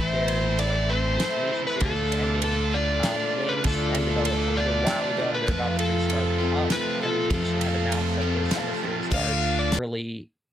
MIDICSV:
0, 0, Header, 1, 7, 480
1, 0, Start_track
1, 0, Key_signature, -1, "minor"
1, 0, Tempo, 609137
1, 1432, Time_signature, 3, 2, 24, 8
1, 7714, End_track
2, 0, Start_track
2, 0, Title_t, "Tonewheel organ"
2, 0, Program_c, 0, 16
2, 0, Note_on_c, 0, 69, 57
2, 0, Note_on_c, 0, 76, 59
2, 0, Note_on_c, 0, 84, 74
2, 1399, Note_off_c, 0, 69, 0
2, 1408, Note_off_c, 0, 76, 0
2, 1414, Note_off_c, 0, 84, 0
2, 1434, Note_on_c, 0, 77, 54
2, 1438, Note_on_c, 0, 69, 55
2, 1444, Note_on_c, 0, 86, 67
2, 4295, Note_off_c, 0, 86, 0
2, 4317, Note_on_c, 0, 81, 61
2, 7154, Note_off_c, 0, 77, 0
2, 7155, Note_off_c, 0, 81, 0
2, 7156, Note_off_c, 0, 69, 0
2, 7177, Note_on_c, 0, 69, 71
2, 7177, Note_on_c, 0, 77, 66
2, 7189, Note_on_c, 0, 86, 70
2, 7714, Note_off_c, 0, 69, 0
2, 7714, Note_off_c, 0, 77, 0
2, 7714, Note_off_c, 0, 86, 0
2, 7714, End_track
3, 0, Start_track
3, 0, Title_t, "Electric slide guitar"
3, 0, Program_c, 1, 29
3, 0, Note_on_c, 1, 72, 85
3, 467, Note_on_c, 1, 74, 98
3, 488, Note_off_c, 1, 72, 0
3, 706, Note_on_c, 1, 72, 87
3, 716, Note_off_c, 1, 74, 0
3, 1311, Note_off_c, 1, 72, 0
3, 1314, Note_on_c, 1, 71, 82
3, 1429, Note_on_c, 1, 69, 84
3, 1437, Note_off_c, 1, 71, 0
3, 1912, Note_off_c, 1, 69, 0
3, 1922, Note_on_c, 1, 69, 79
3, 2159, Note_on_c, 1, 74, 90
3, 2166, Note_off_c, 1, 69, 0
3, 2748, Note_on_c, 1, 71, 84
3, 2777, Note_off_c, 1, 74, 0
3, 2876, Note_off_c, 1, 71, 0
3, 2888, Note_on_c, 1, 69, 87
3, 3351, Note_off_c, 1, 69, 0
3, 3360, Note_on_c, 1, 69, 84
3, 3603, Note_on_c, 1, 74, 77
3, 3606, Note_off_c, 1, 69, 0
3, 4211, Note_on_c, 1, 71, 88
3, 4218, Note_off_c, 1, 74, 0
3, 4566, Note_off_c, 1, 71, 0
3, 4570, Note_on_c, 1, 69, 81
3, 5293, Note_off_c, 1, 69, 0
3, 5297, Note_on_c, 1, 71, 80
3, 5532, Note_off_c, 1, 71, 0
3, 5541, Note_on_c, 1, 69, 72
3, 6689, Note_off_c, 1, 69, 0
3, 7202, Note_on_c, 1, 77, 112
3, 7555, Note_on_c, 1, 74, 97
3, 7560, Note_off_c, 1, 77, 0
3, 7714, Note_off_c, 1, 74, 0
3, 7714, End_track
4, 0, Start_track
4, 0, Title_t, "Twelve-string acoustic guitar"
4, 0, Program_c, 2, 25
4, 0, Note_on_c, 2, 45, 67
4, 0, Note_on_c, 2, 52, 85
4, 0, Note_on_c, 2, 57, 76
4, 0, Note_on_c, 2, 60, 86
4, 0, Note_on_c, 2, 64, 77
4, 0, Note_on_c, 2, 69, 82
4, 452, Note_off_c, 2, 57, 0
4, 455, Note_on_c, 2, 57, 51
4, 459, Note_off_c, 2, 60, 0
4, 464, Note_off_c, 2, 45, 0
4, 465, Note_off_c, 2, 64, 0
4, 467, Note_off_c, 2, 52, 0
4, 468, Note_on_c, 2, 60, 54
4, 475, Note_on_c, 2, 64, 60
4, 486, Note_off_c, 2, 69, 0
4, 489, Note_on_c, 2, 69, 56
4, 693, Note_off_c, 2, 69, 0
4, 702, Note_off_c, 2, 57, 0
4, 703, Note_off_c, 2, 64, 0
4, 703, Note_on_c, 2, 69, 49
4, 709, Note_off_c, 2, 60, 0
4, 712, Note_on_c, 2, 64, 43
4, 724, Note_on_c, 2, 60, 44
4, 731, Note_on_c, 2, 57, 40
4, 930, Note_off_c, 2, 57, 0
4, 940, Note_on_c, 2, 57, 57
4, 941, Note_off_c, 2, 60, 0
4, 947, Note_off_c, 2, 69, 0
4, 950, Note_on_c, 2, 60, 52
4, 951, Note_off_c, 2, 64, 0
4, 964, Note_on_c, 2, 64, 61
4, 966, Note_on_c, 2, 69, 69
4, 1429, Note_on_c, 2, 50, 79
4, 1432, Note_off_c, 2, 57, 0
4, 1432, Note_off_c, 2, 60, 0
4, 1435, Note_on_c, 2, 57, 78
4, 1439, Note_off_c, 2, 64, 0
4, 1443, Note_off_c, 2, 69, 0
4, 1443, Note_on_c, 2, 62, 70
4, 1444, Note_on_c, 2, 65, 76
4, 1446, Note_on_c, 2, 69, 83
4, 1903, Note_off_c, 2, 57, 0
4, 1906, Note_on_c, 2, 57, 52
4, 1907, Note_off_c, 2, 62, 0
4, 1913, Note_off_c, 2, 50, 0
4, 1917, Note_on_c, 2, 62, 53
4, 1920, Note_off_c, 2, 65, 0
4, 1923, Note_on_c, 2, 65, 53
4, 1932, Note_off_c, 2, 69, 0
4, 1935, Note_on_c, 2, 69, 51
4, 2136, Note_off_c, 2, 69, 0
4, 2145, Note_on_c, 2, 69, 55
4, 2150, Note_off_c, 2, 65, 0
4, 2151, Note_off_c, 2, 57, 0
4, 2156, Note_off_c, 2, 62, 0
4, 2159, Note_on_c, 2, 65, 42
4, 2170, Note_on_c, 2, 62, 42
4, 2383, Note_off_c, 2, 62, 0
4, 2386, Note_on_c, 2, 57, 57
4, 2391, Note_off_c, 2, 69, 0
4, 2393, Note_on_c, 2, 62, 56
4, 2398, Note_off_c, 2, 65, 0
4, 2407, Note_on_c, 2, 65, 62
4, 2417, Note_on_c, 2, 69, 64
4, 2867, Note_off_c, 2, 62, 0
4, 2867, Note_on_c, 2, 50, 85
4, 2870, Note_off_c, 2, 57, 0
4, 2873, Note_on_c, 2, 57, 84
4, 2876, Note_off_c, 2, 65, 0
4, 2877, Note_on_c, 2, 62, 81
4, 2880, Note_on_c, 2, 65, 88
4, 2883, Note_off_c, 2, 69, 0
4, 2886, Note_on_c, 2, 69, 83
4, 3352, Note_off_c, 2, 50, 0
4, 3357, Note_off_c, 2, 57, 0
4, 3357, Note_off_c, 2, 62, 0
4, 3361, Note_on_c, 2, 57, 49
4, 3371, Note_on_c, 2, 62, 55
4, 3376, Note_off_c, 2, 65, 0
4, 3379, Note_on_c, 2, 65, 56
4, 3389, Note_off_c, 2, 69, 0
4, 3392, Note_on_c, 2, 69, 60
4, 3591, Note_off_c, 2, 69, 0
4, 3599, Note_off_c, 2, 57, 0
4, 3600, Note_on_c, 2, 69, 50
4, 3604, Note_off_c, 2, 62, 0
4, 3608, Note_off_c, 2, 65, 0
4, 3616, Note_on_c, 2, 65, 45
4, 3626, Note_on_c, 2, 62, 42
4, 3838, Note_off_c, 2, 62, 0
4, 3838, Note_on_c, 2, 57, 61
4, 3839, Note_off_c, 2, 69, 0
4, 3847, Note_off_c, 2, 65, 0
4, 3847, Note_on_c, 2, 62, 64
4, 3857, Note_on_c, 2, 65, 60
4, 3865, Note_on_c, 2, 69, 65
4, 4064, Note_off_c, 2, 69, 0
4, 4073, Note_on_c, 2, 69, 50
4, 4078, Note_off_c, 2, 57, 0
4, 4082, Note_off_c, 2, 62, 0
4, 4083, Note_off_c, 2, 65, 0
4, 4093, Note_on_c, 2, 65, 49
4, 4104, Note_on_c, 2, 62, 36
4, 4308, Note_on_c, 2, 53, 75
4, 4315, Note_off_c, 2, 69, 0
4, 4316, Note_on_c, 2, 57, 79
4, 4318, Note_off_c, 2, 62, 0
4, 4320, Note_off_c, 2, 65, 0
4, 4321, Note_on_c, 2, 60, 88
4, 4325, Note_on_c, 2, 69, 82
4, 4330, Note_on_c, 2, 65, 79
4, 4780, Note_off_c, 2, 57, 0
4, 4783, Note_on_c, 2, 57, 51
4, 4788, Note_off_c, 2, 60, 0
4, 4798, Note_on_c, 2, 60, 50
4, 4803, Note_off_c, 2, 65, 0
4, 4806, Note_on_c, 2, 65, 54
4, 4809, Note_off_c, 2, 69, 0
4, 4813, Note_on_c, 2, 69, 50
4, 5029, Note_off_c, 2, 57, 0
4, 5029, Note_off_c, 2, 69, 0
4, 5037, Note_off_c, 2, 60, 0
4, 5038, Note_on_c, 2, 69, 45
4, 5039, Note_off_c, 2, 65, 0
4, 5048, Note_on_c, 2, 65, 46
4, 5063, Note_on_c, 2, 60, 41
4, 5276, Note_off_c, 2, 69, 0
4, 5281, Note_off_c, 2, 65, 0
4, 5283, Note_off_c, 2, 60, 0
4, 5284, Note_on_c, 2, 57, 57
4, 5293, Note_on_c, 2, 60, 57
4, 5296, Note_on_c, 2, 65, 59
4, 5311, Note_on_c, 2, 69, 63
4, 5518, Note_off_c, 2, 69, 0
4, 5519, Note_off_c, 2, 57, 0
4, 5523, Note_off_c, 2, 60, 0
4, 5525, Note_off_c, 2, 65, 0
4, 5527, Note_on_c, 2, 69, 51
4, 5538, Note_on_c, 2, 65, 39
4, 5551, Note_on_c, 2, 60, 36
4, 5757, Note_off_c, 2, 53, 0
4, 5760, Note_off_c, 2, 69, 0
4, 5760, Note_on_c, 2, 53, 82
4, 5762, Note_off_c, 2, 65, 0
4, 5763, Note_on_c, 2, 57, 83
4, 5764, Note_off_c, 2, 60, 0
4, 5771, Note_on_c, 2, 65, 76
4, 5773, Note_on_c, 2, 60, 75
4, 5783, Note_on_c, 2, 69, 88
4, 6217, Note_off_c, 2, 57, 0
4, 6227, Note_on_c, 2, 57, 57
4, 6231, Note_off_c, 2, 60, 0
4, 6234, Note_off_c, 2, 53, 0
4, 6240, Note_off_c, 2, 65, 0
4, 6240, Note_on_c, 2, 60, 66
4, 6245, Note_off_c, 2, 69, 0
4, 6249, Note_on_c, 2, 65, 57
4, 6256, Note_on_c, 2, 69, 64
4, 6463, Note_off_c, 2, 69, 0
4, 6467, Note_off_c, 2, 57, 0
4, 6472, Note_on_c, 2, 69, 56
4, 6474, Note_off_c, 2, 60, 0
4, 6475, Note_off_c, 2, 65, 0
4, 6484, Note_on_c, 2, 65, 47
4, 6498, Note_on_c, 2, 60, 46
4, 6704, Note_on_c, 2, 57, 58
4, 6707, Note_off_c, 2, 60, 0
4, 6709, Note_off_c, 2, 69, 0
4, 6713, Note_off_c, 2, 65, 0
4, 6716, Note_on_c, 2, 60, 62
4, 6722, Note_on_c, 2, 65, 69
4, 6731, Note_on_c, 2, 69, 64
4, 6934, Note_off_c, 2, 69, 0
4, 6944, Note_off_c, 2, 57, 0
4, 6944, Note_on_c, 2, 69, 48
4, 6950, Note_off_c, 2, 60, 0
4, 6953, Note_off_c, 2, 65, 0
4, 6962, Note_on_c, 2, 65, 47
4, 6970, Note_on_c, 2, 60, 39
4, 7174, Note_on_c, 2, 50, 75
4, 7176, Note_off_c, 2, 65, 0
4, 7178, Note_off_c, 2, 60, 0
4, 7178, Note_off_c, 2, 69, 0
4, 7179, Note_on_c, 2, 57, 89
4, 7181, Note_on_c, 2, 62, 93
4, 7186, Note_on_c, 2, 65, 94
4, 7187, Note_on_c, 2, 69, 91
4, 7647, Note_off_c, 2, 57, 0
4, 7657, Note_on_c, 2, 57, 59
4, 7661, Note_off_c, 2, 65, 0
4, 7662, Note_off_c, 2, 69, 0
4, 7668, Note_off_c, 2, 62, 0
4, 7671, Note_on_c, 2, 62, 54
4, 7681, Note_on_c, 2, 65, 60
4, 7682, Note_on_c, 2, 69, 59
4, 7714, Note_off_c, 2, 50, 0
4, 7714, Note_off_c, 2, 57, 0
4, 7714, Note_off_c, 2, 62, 0
4, 7714, Note_off_c, 2, 65, 0
4, 7714, Note_off_c, 2, 69, 0
4, 7714, End_track
5, 0, Start_track
5, 0, Title_t, "Overdriven electric guitar"
5, 0, Program_c, 3, 29
5, 711, Note_on_c, 3, 52, 70
5, 713, Note_on_c, 3, 45, 55
5, 1419, Note_off_c, 3, 52, 0
5, 1420, Note_off_c, 3, 45, 0
5, 2157, Note_on_c, 3, 57, 67
5, 2162, Note_on_c, 3, 50, 62
5, 2866, Note_off_c, 3, 50, 0
5, 2878, Note_off_c, 3, 57, 0
5, 3602, Note_on_c, 3, 57, 76
5, 3607, Note_on_c, 3, 50, 60
5, 4308, Note_off_c, 3, 50, 0
5, 4312, Note_on_c, 3, 41, 84
5, 4317, Note_on_c, 3, 48, 90
5, 4319, Note_off_c, 3, 57, 0
5, 5021, Note_off_c, 3, 48, 0
5, 5037, Note_on_c, 3, 57, 72
5, 5039, Note_on_c, 3, 53, 68
5, 5040, Note_on_c, 3, 48, 68
5, 5042, Note_off_c, 3, 41, 0
5, 5045, Note_on_c, 3, 41, 61
5, 5741, Note_off_c, 3, 41, 0
5, 5741, Note_off_c, 3, 48, 0
5, 5751, Note_on_c, 3, 41, 77
5, 5751, Note_on_c, 3, 48, 81
5, 5752, Note_off_c, 3, 53, 0
5, 5755, Note_off_c, 3, 57, 0
5, 6454, Note_off_c, 3, 41, 0
5, 6454, Note_off_c, 3, 48, 0
5, 6479, Note_on_c, 3, 53, 67
5, 6479, Note_on_c, 3, 57, 69
5, 6483, Note_on_c, 3, 41, 64
5, 6483, Note_on_c, 3, 48, 61
5, 7175, Note_off_c, 3, 53, 0
5, 7175, Note_off_c, 3, 57, 0
5, 7177, Note_off_c, 3, 41, 0
5, 7177, Note_off_c, 3, 48, 0
5, 7420, Note_on_c, 3, 62, 69
5, 7714, Note_off_c, 3, 62, 0
5, 7714, End_track
6, 0, Start_track
6, 0, Title_t, "Fingered electric bass"
6, 0, Program_c, 4, 33
6, 0, Note_on_c, 4, 33, 94
6, 915, Note_off_c, 4, 33, 0
6, 1428, Note_on_c, 4, 38, 94
6, 2362, Note_off_c, 4, 38, 0
6, 2880, Note_on_c, 4, 38, 90
6, 3808, Note_off_c, 4, 38, 0
6, 4319, Note_on_c, 4, 41, 89
6, 5245, Note_off_c, 4, 41, 0
6, 5756, Note_on_c, 4, 41, 87
6, 6678, Note_off_c, 4, 41, 0
6, 7184, Note_on_c, 4, 38, 88
6, 7714, Note_off_c, 4, 38, 0
6, 7714, End_track
7, 0, Start_track
7, 0, Title_t, "Drums"
7, 221, Note_on_c, 9, 51, 57
7, 300, Note_off_c, 9, 51, 0
7, 462, Note_on_c, 9, 51, 59
7, 541, Note_off_c, 9, 51, 0
7, 944, Note_on_c, 9, 51, 57
7, 945, Note_on_c, 9, 38, 76
7, 1022, Note_off_c, 9, 51, 0
7, 1024, Note_off_c, 9, 38, 0
7, 1422, Note_on_c, 9, 51, 61
7, 1430, Note_on_c, 9, 36, 98
7, 1501, Note_off_c, 9, 51, 0
7, 1508, Note_off_c, 9, 36, 0
7, 1670, Note_on_c, 9, 51, 59
7, 1749, Note_off_c, 9, 51, 0
7, 1905, Note_on_c, 9, 51, 72
7, 1984, Note_off_c, 9, 51, 0
7, 2390, Note_on_c, 9, 51, 63
7, 2392, Note_on_c, 9, 38, 85
7, 2469, Note_off_c, 9, 51, 0
7, 2470, Note_off_c, 9, 38, 0
7, 2869, Note_on_c, 9, 51, 60
7, 2875, Note_on_c, 9, 36, 101
7, 2948, Note_off_c, 9, 51, 0
7, 2954, Note_off_c, 9, 36, 0
7, 3110, Note_on_c, 9, 51, 64
7, 3189, Note_off_c, 9, 51, 0
7, 3349, Note_on_c, 9, 51, 71
7, 3428, Note_off_c, 9, 51, 0
7, 3835, Note_on_c, 9, 51, 57
7, 3836, Note_on_c, 9, 38, 83
7, 3913, Note_off_c, 9, 51, 0
7, 3915, Note_off_c, 9, 38, 0
7, 4320, Note_on_c, 9, 36, 115
7, 4321, Note_on_c, 9, 51, 54
7, 4398, Note_off_c, 9, 36, 0
7, 4399, Note_off_c, 9, 51, 0
7, 4561, Note_on_c, 9, 51, 60
7, 4640, Note_off_c, 9, 51, 0
7, 4804, Note_on_c, 9, 51, 65
7, 4883, Note_off_c, 9, 51, 0
7, 5280, Note_on_c, 9, 51, 57
7, 5282, Note_on_c, 9, 38, 85
7, 5359, Note_off_c, 9, 51, 0
7, 5360, Note_off_c, 9, 38, 0
7, 5756, Note_on_c, 9, 36, 102
7, 5756, Note_on_c, 9, 51, 62
7, 5835, Note_off_c, 9, 36, 0
7, 5835, Note_off_c, 9, 51, 0
7, 5997, Note_on_c, 9, 51, 64
7, 6076, Note_off_c, 9, 51, 0
7, 6241, Note_on_c, 9, 51, 69
7, 6320, Note_off_c, 9, 51, 0
7, 6707, Note_on_c, 9, 51, 65
7, 6708, Note_on_c, 9, 38, 86
7, 6786, Note_off_c, 9, 51, 0
7, 6787, Note_off_c, 9, 38, 0
7, 7184, Note_on_c, 9, 36, 116
7, 7184, Note_on_c, 9, 49, 115
7, 7262, Note_off_c, 9, 36, 0
7, 7263, Note_off_c, 9, 49, 0
7, 7659, Note_on_c, 9, 42, 82
7, 7661, Note_on_c, 9, 38, 95
7, 7714, Note_off_c, 9, 38, 0
7, 7714, Note_off_c, 9, 42, 0
7, 7714, End_track
0, 0, End_of_file